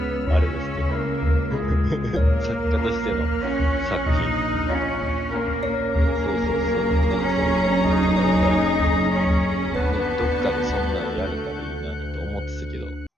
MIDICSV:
0, 0, Header, 1, 12, 480
1, 0, Start_track
1, 0, Tempo, 631579
1, 206, Time_signature, 3, 2, 24, 8
1, 9931, End_track
2, 0, Start_track
2, 0, Title_t, "Violin section"
2, 0, Program_c, 0, 48
2, 0, Note_on_c, 0, 88, 36
2, 0, Note_on_c, 0, 89, 36
2, 902, Note_off_c, 0, 89, 0
2, 1380, Note_off_c, 0, 88, 0
2, 1654, Note_on_c, 0, 89, 40
2, 2139, Note_on_c, 0, 90, 39
2, 4260, Note_off_c, 0, 89, 0
2, 4262, Note_off_c, 0, 90, 0
2, 7418, Note_on_c, 0, 90, 41
2, 7418, Note_on_c, 0, 91, 41
2, 8366, Note_on_c, 0, 97, 26
2, 9542, Note_off_c, 0, 91, 0
2, 9931, Note_off_c, 0, 90, 0
2, 9931, Note_off_c, 0, 97, 0
2, 9931, End_track
3, 0, Start_track
3, 0, Title_t, "Violin section"
3, 0, Program_c, 1, 48
3, 695, Note_on_c, 1, 83, 46
3, 1048, Note_off_c, 1, 83, 0
3, 1161, Note_on_c, 1, 83, 44
3, 1521, Note_off_c, 1, 83, 0
3, 2125, Note_on_c, 1, 82, 54
3, 2483, Note_off_c, 1, 82, 0
3, 2602, Note_on_c, 1, 82, 46
3, 2961, Note_off_c, 1, 82, 0
3, 3566, Note_on_c, 1, 82, 60
3, 3923, Note_off_c, 1, 82, 0
3, 4042, Note_on_c, 1, 82, 56
3, 4401, Note_off_c, 1, 82, 0
3, 4507, Note_on_c, 1, 82, 63
3, 7366, Note_off_c, 1, 82, 0
3, 7404, Note_on_c, 1, 81, 51
3, 8815, Note_off_c, 1, 81, 0
3, 9931, End_track
4, 0, Start_track
4, 0, Title_t, "Music box"
4, 0, Program_c, 2, 10
4, 0, Note_on_c, 2, 61, 33
4, 0, Note_on_c, 2, 73, 38
4, 893, Note_off_c, 2, 61, 0
4, 895, Note_off_c, 2, 73, 0
4, 1643, Note_on_c, 2, 73, 32
4, 3054, Note_off_c, 2, 73, 0
4, 4277, Note_on_c, 2, 73, 60
4, 4279, Note_on_c, 2, 61, 42
4, 5691, Note_off_c, 2, 73, 0
4, 5692, Note_off_c, 2, 61, 0
4, 6206, Note_on_c, 2, 73, 45
4, 7408, Note_on_c, 2, 71, 42
4, 7616, Note_off_c, 2, 73, 0
4, 8359, Note_off_c, 2, 71, 0
4, 8369, Note_on_c, 2, 71, 28
4, 8817, Note_off_c, 2, 71, 0
4, 9931, End_track
5, 0, Start_track
5, 0, Title_t, "Clarinet"
5, 0, Program_c, 3, 71
5, 0, Note_on_c, 3, 71, 55
5, 194, Note_off_c, 3, 71, 0
5, 199, Note_on_c, 3, 73, 57
5, 688, Note_on_c, 3, 70, 72
5, 700, Note_off_c, 3, 73, 0
5, 1171, Note_on_c, 3, 68, 55
5, 1182, Note_off_c, 3, 70, 0
5, 1636, Note_off_c, 3, 68, 0
5, 1641, Note_on_c, 3, 70, 71
5, 2604, Note_on_c, 3, 73, 76
5, 2616, Note_off_c, 3, 70, 0
5, 3082, Note_off_c, 3, 73, 0
5, 3086, Note_on_c, 3, 75, 78
5, 3567, Note_on_c, 3, 73, 83
5, 3579, Note_off_c, 3, 75, 0
5, 3879, Note_off_c, 3, 73, 0
5, 4033, Note_on_c, 3, 70, 77
5, 4489, Note_off_c, 3, 70, 0
5, 4526, Note_on_c, 3, 70, 86
5, 5491, Note_on_c, 3, 73, 75
5, 5502, Note_off_c, 3, 70, 0
5, 5952, Note_off_c, 3, 73, 0
5, 5956, Note_on_c, 3, 75, 92
5, 6934, Note_on_c, 3, 73, 73
5, 6945, Note_off_c, 3, 75, 0
5, 7407, Note_off_c, 3, 73, 0
5, 7412, Note_on_c, 3, 71, 86
5, 8370, Note_on_c, 3, 69, 49
5, 8382, Note_off_c, 3, 71, 0
5, 8848, Note_off_c, 3, 69, 0
5, 9931, End_track
6, 0, Start_track
6, 0, Title_t, "Violin section"
6, 0, Program_c, 4, 48
6, 0, Note_on_c, 4, 64, 48
6, 92, Note_off_c, 4, 64, 0
6, 700, Note_on_c, 4, 64, 46
6, 1051, Note_off_c, 4, 64, 0
6, 1186, Note_on_c, 4, 64, 45
6, 1534, Note_off_c, 4, 64, 0
6, 2137, Note_on_c, 4, 65, 53
6, 2489, Note_off_c, 4, 65, 0
6, 2613, Note_on_c, 4, 65, 51
6, 2967, Note_off_c, 4, 65, 0
6, 3579, Note_on_c, 4, 65, 68
6, 3930, Note_off_c, 4, 65, 0
6, 4057, Note_on_c, 4, 65, 58
6, 4409, Note_off_c, 4, 65, 0
6, 4528, Note_on_c, 4, 68, 61
6, 7377, Note_off_c, 4, 68, 0
6, 7413, Note_on_c, 4, 66, 50
6, 8819, Note_off_c, 4, 66, 0
6, 9931, End_track
7, 0, Start_track
7, 0, Title_t, "Viola section"
7, 0, Program_c, 5, 48
7, 0, Note_on_c, 5, 56, 49
7, 84, Note_off_c, 5, 56, 0
7, 684, Note_on_c, 5, 56, 47
7, 1042, Note_off_c, 5, 56, 0
7, 1167, Note_on_c, 5, 56, 54
7, 1524, Note_off_c, 5, 56, 0
7, 2122, Note_on_c, 5, 61, 50
7, 2481, Note_off_c, 5, 61, 0
7, 2610, Note_on_c, 5, 61, 64
7, 2965, Note_off_c, 5, 61, 0
7, 3569, Note_on_c, 5, 61, 61
7, 3925, Note_off_c, 5, 61, 0
7, 4050, Note_on_c, 5, 61, 67
7, 4405, Note_off_c, 5, 61, 0
7, 4533, Note_on_c, 5, 61, 67
7, 7379, Note_off_c, 5, 61, 0
7, 7413, Note_on_c, 5, 62, 50
7, 8819, Note_off_c, 5, 62, 0
7, 9931, End_track
8, 0, Start_track
8, 0, Title_t, "Cello section"
8, 0, Program_c, 6, 48
8, 0, Note_on_c, 6, 59, 58
8, 211, Note_off_c, 6, 59, 0
8, 213, Note_on_c, 6, 61, 57
8, 680, Note_off_c, 6, 61, 0
8, 694, Note_on_c, 6, 58, 61
8, 1170, Note_off_c, 6, 58, 0
8, 1170, Note_on_c, 6, 56, 51
8, 1639, Note_off_c, 6, 56, 0
8, 1650, Note_on_c, 6, 58, 70
8, 2608, Note_off_c, 6, 58, 0
8, 2609, Note_on_c, 6, 61, 70
8, 3088, Note_off_c, 6, 61, 0
8, 3095, Note_on_c, 6, 63, 77
8, 3561, Note_off_c, 6, 63, 0
8, 3571, Note_on_c, 6, 61, 68
8, 4049, Note_off_c, 6, 61, 0
8, 4053, Note_on_c, 6, 58, 70
8, 4521, Note_off_c, 6, 58, 0
8, 4530, Note_on_c, 6, 58, 80
8, 5469, Note_off_c, 6, 58, 0
8, 5483, Note_on_c, 6, 61, 81
8, 5965, Note_off_c, 6, 61, 0
8, 5969, Note_on_c, 6, 63, 86
8, 6909, Note_off_c, 6, 63, 0
8, 6928, Note_on_c, 6, 61, 70
8, 7398, Note_off_c, 6, 61, 0
8, 7408, Note_on_c, 6, 59, 71
8, 8367, Note_off_c, 6, 59, 0
8, 8376, Note_on_c, 6, 57, 48
8, 8851, Note_off_c, 6, 57, 0
8, 9931, End_track
9, 0, Start_track
9, 0, Title_t, "Synth drone"
9, 0, Program_c, 7, 95
9, 0, Note_on_c, 7, 37, 61
9, 1617, Note_off_c, 7, 37, 0
9, 1638, Note_on_c, 7, 34, 63
9, 4522, Note_off_c, 7, 34, 0
9, 4523, Note_on_c, 7, 30, 61
9, 7404, Note_off_c, 7, 30, 0
9, 7410, Note_on_c, 7, 38, 62
9, 9931, Note_off_c, 7, 38, 0
9, 9931, End_track
10, 0, Start_track
10, 0, Title_t, "Double bass section"
10, 0, Program_c, 8, 48
10, 209, Note_on_c, 8, 37, 55
10, 587, Note_off_c, 8, 37, 0
10, 1656, Note_on_c, 8, 34, 54
10, 2031, Note_off_c, 8, 34, 0
10, 3097, Note_on_c, 8, 34, 65
10, 3471, Note_off_c, 8, 34, 0
10, 4532, Note_on_c, 8, 30, 62
10, 7379, Note_off_c, 8, 30, 0
10, 7405, Note_on_c, 8, 38, 49
10, 8846, Note_off_c, 8, 38, 0
10, 9931, End_track
11, 0, Start_track
11, 0, Title_t, "Impact"
11, 0, Program_c, 10, 103
11, 0, Note_on_c, 10, 60, 51
11, 209, Note_off_c, 10, 60, 0
11, 9931, End_track
12, 0, Start_track
12, 0, Title_t, "Taiko and cinematic ensemble drums"
12, 207, Note_on_c, 9, 41, 73
12, 283, Note_off_c, 9, 41, 0
12, 572, Note_on_c, 9, 41, 60
12, 648, Note_off_c, 9, 41, 0
12, 927, Note_on_c, 9, 41, 73
12, 1003, Note_off_c, 9, 41, 0
12, 1292, Note_on_c, 9, 41, 67
12, 1368, Note_off_c, 9, 41, 0
12, 1649, Note_on_c, 9, 41, 72
12, 1725, Note_off_c, 9, 41, 0
12, 2013, Note_on_c, 9, 41, 68
12, 2089, Note_off_c, 9, 41, 0
12, 2371, Note_on_c, 9, 41, 73
12, 2447, Note_off_c, 9, 41, 0
12, 2732, Note_on_c, 9, 41, 66
12, 2808, Note_off_c, 9, 41, 0
12, 3087, Note_on_c, 9, 41, 68
12, 3163, Note_off_c, 9, 41, 0
12, 3447, Note_on_c, 9, 41, 72
12, 3523, Note_off_c, 9, 41, 0
12, 3807, Note_on_c, 9, 41, 71
12, 3883, Note_off_c, 9, 41, 0
12, 4168, Note_on_c, 9, 41, 67
12, 4244, Note_off_c, 9, 41, 0
12, 4527, Note_on_c, 9, 41, 80
12, 4603, Note_off_c, 9, 41, 0
12, 4886, Note_on_c, 9, 41, 67
12, 4962, Note_off_c, 9, 41, 0
12, 5247, Note_on_c, 9, 41, 76
12, 5323, Note_off_c, 9, 41, 0
12, 5605, Note_on_c, 9, 41, 66
12, 5681, Note_off_c, 9, 41, 0
12, 5965, Note_on_c, 9, 41, 85
12, 6041, Note_off_c, 9, 41, 0
12, 6324, Note_on_c, 9, 41, 61
12, 6400, Note_off_c, 9, 41, 0
12, 6686, Note_on_c, 9, 41, 66
12, 6762, Note_off_c, 9, 41, 0
12, 7045, Note_on_c, 9, 41, 63
12, 7121, Note_off_c, 9, 41, 0
12, 7410, Note_on_c, 9, 41, 77
12, 7486, Note_off_c, 9, 41, 0
12, 7769, Note_on_c, 9, 41, 59
12, 7845, Note_off_c, 9, 41, 0
12, 8128, Note_on_c, 9, 41, 67
12, 8204, Note_off_c, 9, 41, 0
12, 8493, Note_on_c, 9, 41, 57
12, 8569, Note_off_c, 9, 41, 0
12, 9931, End_track
0, 0, End_of_file